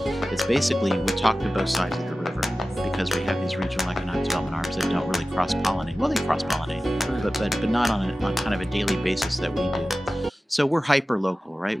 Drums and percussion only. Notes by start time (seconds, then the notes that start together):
0.40 clap
1.08 clap
1.25 clap
1.75 clap
1.92 clap
2.43 clap
2.60 clap
2.94 clap
3.12 clap
3.29 clap
3.63 clap
3.80 clap
3.97 clap
4.31 clap
4.64 clap
4.81 clap
5.14 clap
5.65 clap
6.16 clap
6.51 clap
7.01 clap
7.35 clap
7.52 clap
7.85 clap
8.37 clap
8.88 clap
9.22 clap
9.74 clap
9.91 clap
10.08 clap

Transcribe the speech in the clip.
It's basically we talk to both sides of the river because we have these regional economic development arms that don't really cross pollinate. Well, they cross pollinate, Right. but but but not on a, on kind of a daily basis that we do. So we're hyper local, right?